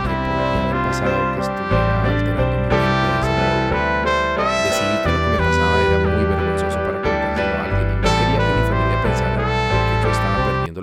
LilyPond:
<<
  \new Staff \with { instrumentName = "Trumpet" } { \time 4/4 \key a \minor \tempo 4 = 90 e'4 f'4 g'4. r8 | g'8. a'8. b'8 c''8 e''4 d''8 | b'4 g'2~ g'8 r8 | a'8 b'8 c''8 a'8 a'4 g'4 | }
  \new Staff \with { instrumentName = "Grand piano" } { \time 4/4 \key a \minor << { c4 r2. | c4. r2 e8~ | e4 r4. g''16 a''16 g''16 e''16 d''8 | a,4. r2 c8 | } \\ { <g c' d' c''>8 <g c' d' c''>8 <g c' d' c''>8 <g c' d' c''>8 <g c' d' c''>8 <g c' d' c''>8 <g c' d' d''>8 <g c' d' c''>8 | <g c' e' a'>8 <g c' e' c''>8 <g c' e' b'>8 <g c' e' a'>8 <g c' e' a'>8 <g c' e' a'>8 <g c' e' b'>8 <g d' e' b'>8~ | <g d' e' b'>8 <g d' e' b'>8 <g d' e' b'>8 <g d' e' b'>8 <g d' e' b'>8 <g d' e' a'>8 <g d' e' b'>8 <g d' e' b'>8 | <g c' e' a'>8 <g c' e' a'>8 <g c' e' g'>8 <g c' e' b'>8 <g c' e' a'>8 <g c' e' c''>8 <g c' e' a'>8 <g c' d' c''>8 | } >> }
  \new Staff \with { instrumentName = "Steel-string acoustic guitar" } { \time 4/4 \key a \minor <c g c' d' g'>4~ <c g c' d' g'>16 <c' d' g'>16 <g c' d' g'>4 <g c' d' g'>8 <g c' d' g'>8 <g c' d' g'>8 | <c e a e' g'>4~ <c e a e' g'>16 <a e' g'>16 <e a e' g'>4 <e a e' g'>8 <e a e' g'>8 <e g d' g'>8 | <e, b, e g d' g'>4~ <e, b, e g d' g'>16 <e g d' g'>16 <e g d' g'>4 <e g d' g'>8 <e g d' g'>8 <e g d' g'>8 | <a, e g c' g'>4~ <a, e g c' g'>16 <g c' g'>16 <e g c' g'>4 <e g c' g'>8 <e g c' g'>8 <g c' d' g'>8 | }
  \new Staff \with { instrumentName = "French horn section" } { \time 4/4 \key a \minor <c c'>2~ <c c'>8 r8 <d d'>8 r8 | <e e'>2. r8 <g g'>8~ | <g g'>2.~ <g g'>8 r8 | <e e'>2. r8 <g g'>8 | }
  \new Staff \with { instrumentName = "Fingered electric bass" } { \clef bass \time 4/4 \key a \minor c,8. c,4. r16 a,,4 b,,8 | c,8. c,8. d,4 c,4 e,8 | e,8. e,4. r16 d,4 g,,8 | a,,8. a,,8. b,,4 a,,4 c,8 | }
>>